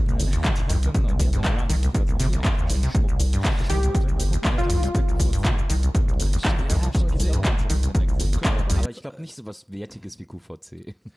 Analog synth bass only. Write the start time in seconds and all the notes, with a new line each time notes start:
0.20 G1
0.70 C2
1.20 C2
1.70 C2
2.20 G1
2.70 C2
3.20 C2
3.70 C2
4.20 G1
4.70 C2
5.20 C2
5.70 C2
6.20 G1
6.70 C2
7.20 C2
7.70 C2
8.20 G1
8.70 C2